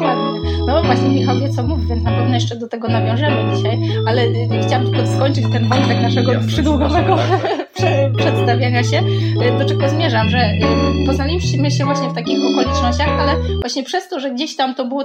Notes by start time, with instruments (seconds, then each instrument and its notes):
Already playing: tine electric piano E3
0.02 clean electric guitar E3 D4 G#4 C#5, tonewheel organ E4 G#4
0.42 tine electric piano E2
0.83 tine electric piano A2, clean electric guitar A2 G3 C#4 F#4, tonewheel organ G3 B3 C#4 F#4
1.65 tine electric piano E2
2.05 tine electric piano A2, clean electric guitar C#4 F#4
2.09 clean electric guitar G3
2.87 tine electric piano A2, clean electric guitar G3 C#4 F#4
3.26 tine electric piano A2, clean electric guitar A2 G3 C#4 F#4, tonewheel organ G#4
3.31 tonewheel organ A4
3.51 tonewheel organ G4
3.73 tonewheel organ E4
3.89 tonewheel organ G#4
3.93 tonewheel organ A4
4.10 tine electric piano A2
4.14 tonewheel organ G4
4.35 tonewheel organ E4
4.50 tine electric piano A2, clean electric guitar C#4 F#4, tonewheel organ G#4
4.54 clean electric guitar G3, tonewheel organ A4
4.76 tonewheel organ G4
4.93 clean electric guitar A2 G3 C#4 F#4, tonewheel organ E4
5.33 tine electric piano A2, tonewheel organ A3
5.75 clean electric guitar A2 G3 C#4 F#4, tine electric piano A2, tonewheel organ G3 B3 C#4 F#4
6.56 tine electric piano E2
6.95 tine electric piano A2, clean electric guitar G3 C#4 F#4
7.76 tine electric piano A2, clean electric guitar G3 C#4 F#4
8.14 clean electric guitar A2, tonewheel organ G#4
8.19 tine electric piano A2, clean electric guitar G3 C#4 F#4, tonewheel organ A4
8.39 tonewheel organ G4
8.62 tonewheel organ E4
8.75 tonewheel organ G#4
8.81 tonewheel organ A4
8.99 tine electric piano A2, tonewheel organ G4
9.21 tonewheel organ E4
9.36 clean electric guitar F#4, tonewheel organ G#4
9.40 tine electric piano A2, clean electric guitar G3 C#4, tonewheel organ A4
9.60 tonewheel organ G4
9.80 clean electric guitar A2 G3 C#4 F#4, tonewheel organ E4
10.22 tine electric piano F#2, tonewheel organ E3 G#3
10.61 tine electric piano E2, clean electric guitar E3 D4 G#4 C#5, tonewheel organ G#3 C#4 D4 F#4
11.43 tine electric piano B2
11.83 tine electric piano E3, clean electric guitar D4 G#4 C#5
12.24 tonewheel organ G#3 C#4 D4 F#4 D#5
12.29 tonewheel organ E5
12.65 tine electric piano E2, clean electric guitar D4 G#4 C#5, tonewheel organ D5
13.05 tine electric piano E2, clean electric guitar E3 D4 G#4 C#5, tonewheel organ B4
13.49 tonewheel organ G4